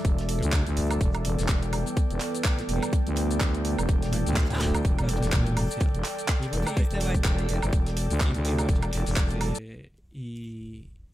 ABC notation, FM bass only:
X:1
M:4/4
L:1/16
Q:"Swing 16ths" 1/4=125
K:Em
V:1 name="FM bass" clef=bass
E,,,3 D,,2 D,,3 E,,,2 E,,, E,,, E,,,3 z | z E,,, z4 E,,, z2 D,,3 D,,3 E,,, | E,,,3 D,,2 D,,3 E,,,2 E,,, E,,, E,,,3 z | z E,,, z4 E,,, z2 E,,,3 E,,,2 E,,, F,,, |
E,,,3 D,,2 D,,3 E,,,2 E,,, E,,, E,,,3 z |]